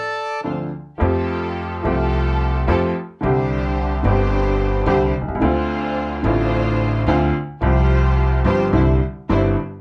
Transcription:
0.00 0.41 A4 medium
0.00 0.40 D5 medium
0.43 0.68 D2 soft
0.43 0.68 D3 soft
0.43 0.68 F3 soft
0.43 0.68 C4 soft
0.43 0.67 D4 soft
0.43 0.68 D4 soft
0.43 0.68 F4 soft
0.43 0.68 A4 soft
0.43 0.68 C5 soft
0.98 1.80 F2 medium
0.98 0.99 F3 medium
0.98 1.80 F3 medium
0.98 1.79 A3 medium
0.98 1.80 C4 medium
0.98 1.80 F4 medium
0.98 1.80 G4 medium
0.98 1.80 A4 medium
1.02 1.81 G4 medium
1.83 2.64 C2 medium
1.83 2.63 C3 medium
1.83 2.63 F3 medium
1.83 2.63 A3 medium
1.83 2.64 C4 medium
1.83 2.63 F4 medium
1.83 2.63 G4 medium
1.83 2.64 G4 medium
1.83 2.64 A4 medium
2.67 2.91 F2 medium
2.67 2.91 F3 medium
2.67 2.91 A3 medium
2.67 2.91 C4 medium
2.67 2.91 F4 medium
2.67 2.91 G4 medium
2.67 2.91 A4 medium
3.21 4.01 C2 medium
3.21 4.01 C3 medium
3.21 4.00 D3 medium
3.21 4.00 G3 medium
3.21 4.01 C4 medium
3.21 4.01 D4 medium
3.21 4.01 G4 medium
3.21 4.01 C5 medium
3.25 4.02 G4 medium
4.03 4.82 G1 medium
4.03 4.83 G1 medium
4.03 4.83 G2 medium
4.03 4.82 D3 medium
4.03 4.82 G3 medium
4.03 4.83 C4 medium
4.03 4.83 D4 medium
4.03 4.83 G4 medium
4.03 4.84 G4 medium
4.03 4.83 C5 medium
4.86 5.09 C2 medium
4.86 5.10 C2 medium
4.86 5.10 C3 medium
4.86 5.10 D3 medium
4.86 5.10 G3 medium
4.86 5.10 C4 medium
4.86 5.10 D4 medium
4.86 5.10 G4 medium
4.86 5.10 C5 medium
5.21 5.28 B1 soft
5.28 5.35 C2 medium
5.28 5.34 C2 medium
5.35 5.41 C#2 medium
5.35 5.42 C#2 medium
5.41 6.20 D2 medium
5.41 6.20 D3 medium
5.41 6.20 A3 medium
5.41 6.21 C4 medium
5.41 6.20 D4 medium
5.41 6.20 F4 medium
5.41 6.21 F4 medium
5.41 6.20 C5 medium
6.23 7.03 A1 medium
6.23 7.04 A1 medium
6.23 7.04 A2 medium
6.23 7.02 D3 medium
6.23 7.03 A3 medium
6.23 7.04 C4 medium
6.23 7.03 D4 medium
6.23 7.03 F4 medium
6.23 7.03 C5 medium
6.27 7.05 F4 medium
7.07 7.30 D2 medium
7.07 7.31 D2 medium
7.07 7.31 D3 medium
7.07 7.31 A3 medium
7.07 7.31 C4 medium
7.07 7.30 D4 medium
7.07 7.30 F4 medium
7.07 7.31 F4 medium
7.07 7.31 C5 medium
7.61 8.41 C2 medium
7.61 8.42 C2 medium
7.61 8.42 C3 medium
7.61 8.41 F3 medium
7.61 8.41 G3 medium
7.61 8.42 C4 medium
7.61 8.41 F4 medium
7.61 8.41 G4 medium
7.61 8.43 G4 medium
7.61 8.42 C5 medium
8.44 8.69 G1 medium
8.44 8.69 G2 medium
8.44 8.69 F3 medium
8.44 8.69 G3 medium
8.44 8.69 C4 medium
8.44 8.69 F4 medium
8.44 8.69 G4 medium
8.44 8.69 C5 medium
8.73 8.97 C2 medium
8.73 8.97 C3 medium
8.73 8.97 D3 medium
8.73 8.97 G3 medium
8.73 8.97 C4 medium
8.73 8.97 D4 medium
8.73 8.97 E4 medium
8.73 8.97 C5 medium
9.29 9.54 G1 medium
9.29 9.54 G2 medium
9.29 9.54 D3 medium
9.29 9.54 G3 medium
9.29 9.54 C4 medium
9.29 9.54 D4 medium
9.29 9.54 E4 medium
9.29 9.54 C5 medium

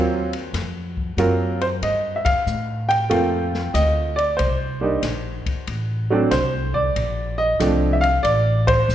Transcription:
0.00 0.52 D#2 medium
0.00 0.30 F#3 medium
0.00 0.30 A#3 medium
0.00 0.31 C4 medium
0.00 0.31 F4 medium
0.00 0.50 C5 medium
0.33 ride soft
0.53 1.16 F2 medium
0.53 snare soft
0.53 ride medium
0.97 kick soft
1.17 1.80 F#2 medium
1.17 1.57 F#3 soft
1.17 1.57 A#3 soft
1.17 1.58 C4 soft
1.17 1.58 F4 medium
1.17 1.64 A#4 medium
1.17 hi-hat pedal soft
1.17 ride medium
1.61 1.67 C5 medium
1.61 ride soft
1.82 2.22 G2 medium
1.82 2.14 D#5 medium
1.82 ride medium
2.16 2.26 E5 medium
2.25 2.86 F5 medium
2.25 muted upright bass stroke soft
2.25 kick medium
2.25 ride medium
2.46 3.09 A2 medium
2.46 hi-hat pedal medium
2.89 3.77 G5 medium
2.89 ride soft
3.10 3.73 F2 medium
3.10 4.09 A3 medium
3.10 4.09 A#3 soft
3.10 4.09 C4 medium
3.10 4.10 F4 medium
3.10 ride medium
3.54 snare soft
3.74 4.37 D2 medium
3.74 4.15 D#5 medium
3.74 hi-hat pedal medium
3.74 ride medium
4.16 4.39 D5 medium
4.16 ride soft
4.37 5.02 C2 medium
4.37 5.62 C5 medium
4.37 ride medium
4.81 5.01 G3 medium
4.81 5.01 A#3 soft
4.81 5.01 D4 soft
4.81 5.02 D#4 medium
5.03 5.43 A#1 medium
5.03 snare soft
5.03 hi-hat pedal soft
5.03 ride medium
5.46 muted upright bass stroke soft
5.46 kick medium
5.46 ride soft
5.67 6.30 A1 medium
5.67 ride soft
6.10 6.30 F#3 medium
6.10 6.30 A3 medium
6.10 6.30 C4 medium
6.10 6.30 D4 medium
6.31 6.94 C2 medium
6.31 6.76 C5 medium
6.31 snare soft
6.31 hi-hat pedal medium
6.31 ride medium
6.74 7.35 D5 medium
6.74 kick soft
6.96 7.58 A#1 medium
6.96 ride medium
7.38 7.95 D#5 medium
7.59 8.22 C2 medium
7.59 7.99 F3 medium
7.59 7.99 A3 soft
7.59 7.99 C4 soft
7.59 8.00 D4 medium
7.59 hi-hat pedal soft
7.59 ride medium
7.93 8.03 E5 medium
8.01 8.24 F5 loud
8.01 ride soft
8.23 8.87 A1 medium
8.23 8.64 D5 medium
8.23 ride medium
8.67 8.95 C5 medium
8.67 kick medium
8.67 ride medium
8.89 8.95 A#1 medium
8.89 hi-hat pedal medium

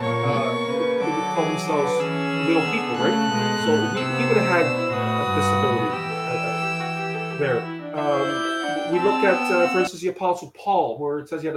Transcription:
0.02 0.38 A#2 medium
0.02 1.02 A#3 medium
0.02 0.70 C#5 medium
0.02 0.98 C#6 medium
0.36 0.68 B2 medium
0.69 1.03 C#3 medium
0.69 1.03 B4 medium
1.01 1.34 D3 medium
1.01 2.00 F#3 medium
1.01 1.35 A4 medium
1.01 2.01 D6 medium
1.35 1.67 E3 medium
1.35 1.66 G#4 medium
1.67 2.00 D3 medium
1.67 1.82 A4 medium
1.83 2.01 B4 medium
1.99 2.33 E3 medium
1.99 2.67 C#4 medium
1.99 3.00 G#4 medium
1.99 2.96 E6 medium
2.33 2.67 E3 medium
2.66 3.00 D3 medium
2.66 2.98 B3 medium
2.97 3.31 C#3 medium
2.97 3.30 A3 medium
2.97 3.95 A4 medium
2.97 3.98 F#6 medium
3.31 3.63 B2 medium
3.31 3.65 G#3 medium
3.63 3.95 A2 medium
3.63 3.79 A3 medium
3.79 3.95 B3 medium
3.96 4.60 C3 medium
3.96 4.03 C4 medium
3.96 4.95 C5 medium
3.96 4.95 E6 medium
4.12 4.27 B3 medium
4.28 4.46 A3 medium
4.44 4.62 C4 medium
4.61 4.93 B2 medium
4.61 4.76 D4 medium
4.77 4.93 E4 medium
4.93 5.26 A2 medium
4.93 5.94 F#4 medium
4.93 5.95 B4 medium
4.93 5.92 D#6 medium
5.28 5.63 G2 medium
5.61 5.77 A2 medium
5.78 5.84 B2 medium
5.93 7.60 E3 medium
5.93 6.12 G4 medium
5.93 7.63 G5 medium
5.93 7.60 E6 medium
6.10 6.29 A4 medium
6.27 6.44 B4 medium
6.44 6.61 A4 medium
6.62 6.69 G4 medium
6.80 6.87 F#4 medium
6.97 7.16 G4 medium
7.14 7.32 A4 medium
7.31 7.49 G4 medium
7.47 7.64 F#4 medium
7.64 7.81 E4 medium
7.82 7.97 D4 medium
7.97 8.65 E4 medium
7.97 8.04 E5 medium
7.97 8.92 G6 medium
8.12 8.31 C5 medium
8.29 8.45 D5 medium
8.46 8.52 E5 medium
8.61 8.96 D4 medium
8.61 8.77 F#5 medium
8.77 8.93 G5 medium
8.93 9.30 C4 medium
8.93 9.28 A5 medium
8.93 9.87 E6 medium
9.26 9.63 B3 medium
9.26 9.61 G5 medium
9.60 9.78 C4 medium
9.60 9.87 F#5 medium
9.78 9.84 D4 medium

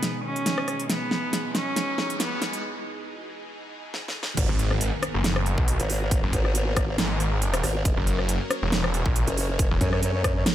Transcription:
0.00 4.33 B2 medium
0.00 0.86 D#3 medium
0.00 4.33 G#3 medium
0.00 0.16 B3 loud
0.00 4.33 D#4 medium
0.00 4.33 G#4 medium
0.00 snare medium
0.00 closed hi-hat medium
0.00 riser medium
0.24 0.81 C#4 medium
0.36 closed hi-hat medium
0.46 snare medium
0.46 closed hi-hat medium
0.58 cross-stick medium
0.68 cross-stick soft
0.68 closed hi-hat medium
0.80 closed hi-hat medium
0.89 4.34 E3 medium
0.89 1.47 B3 loud
0.89 snare medium
0.89 closed hi-hat medium
1.11 snare medium
1.33 snare medium
1.33 closed hi-hat medium
1.55 2.12 C#4 medium
1.55 snare medium
1.55 closed hi-hat medium
1.76 snare medium
1.76 closed hi-hat medium
1.98 snare medium
2.10 closed hi-hat medium
2.20 2.53 B3 medium
2.20 snare medium
2.20 closed hi-hat medium
2.42 snare medium
2.42 closed hi-hat medium
2.53 closed hi-hat medium
3.94 snare medium
4.08 snare medium
4.23 snare loud
4.37 4.47 G#1 loud
4.37 7.82 D#3 medium
4.37 10.54 A#3 medium
4.37 7.82 B3 medium
4.37 7.82 G#4 medium
4.37 10.54 A#4 medium
4.37 kick loud
4.37 closed hi-hat medium
4.37 crash loud
4.37 impact medium
4.49 4.91 G#1 medium
4.59 closed hi-hat medium
4.71 cross-stick medium
4.81 closed hi-hat medium
5.03 cross-stick medium
5.03 closed hi-hat medium
5.14 5.56 F#1 loud
5.24 snare loud
5.24 closed hi-hat medium
5.36 cross-stick medium
5.46 closed hi-hat medium
5.58 5.78 B1 loud
5.58 kick loud
5.68 closed hi-hat medium
5.80 6.21 G#1 loud
5.80 closed hi-hat medium
5.90 open hi-hat loud
6.11 kick loud
6.11 closed hi-hat medium
6.23 6.31 F#1 loud
6.33 6.97 G#1 loud
6.33 kick medium
6.33 closed hi-hat medium
6.45 cross-stick soft
6.55 closed hi-hat medium
6.77 kick loud
6.77 cross-stick medium
6.77 closed hi-hat medium
6.98 7.62 G#1 loud
6.98 snare loud
6.98 closed hi-hat medium
7.20 closed hi-hat medium
7.42 closed hi-hat medium
7.54 cross-stick medium
7.54 closed hi-hat medium
7.63 7.84 G#1 loud
7.63 cross-stick soft
7.63 open hi-hat medium
7.85 7.95 F#1 loud
7.85 10.54 F#3 medium
7.85 10.54 C#4 medium
7.85 10.54 C#5 medium
7.85 kick loud
7.85 closed hi-hat medium
7.97 8.39 F#1 medium
8.07 closed hi-hat medium
8.19 cross-stick soft
8.29 closed hi-hat medium
8.50 cross-stick medium
8.50 closed hi-hat medium
8.62 9.04 E1 medium
8.72 snare loud
8.72 closed hi-hat medium
8.84 cross-stick medium
8.94 closed hi-hat medium
9.06 9.25 A#1 loud
9.06 kick loud
9.16 closed hi-hat medium
9.27 9.69 F#1 loud
9.27 closed hi-hat medium
9.37 open hi-hat medium
9.59 kick loud
9.59 closed hi-hat medium
9.71 9.79 E1 loud
9.81 10.44 F#2 loud
9.81 kick medium
9.81 closed hi-hat medium
9.93 cross-stick medium
10.03 closed hi-hat medium
10.24 kick loud
10.24 cross-stick medium
10.24 closed hi-hat medium
10.46 snare loud
10.46 closed hi-hat medium

